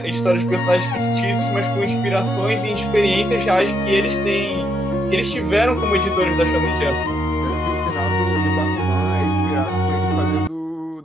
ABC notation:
X:1
M:3/4
L:1/8
Q:1/4=69
K:Bbm
V:1 name="Violin"
z b f2 g2 | f2 e2 d2 | z d' b2 c'2 | b2 a2 g2 |]
V:2 name="Violin"
B d B d B d | B d B d B d | B e B e B e | B G B G B G |]
V:3 name="Viola"
B, D B, D B, D | D F D F D F | E G E G E G | G E G E G E |]
V:4 name="Cello" clef=bass
B,,2 B,,2 B,,2 | D,,2 D,,2 D,,2 | E,,2 E,,2 E,,2 | G,,2 G,,2 G,,2 |]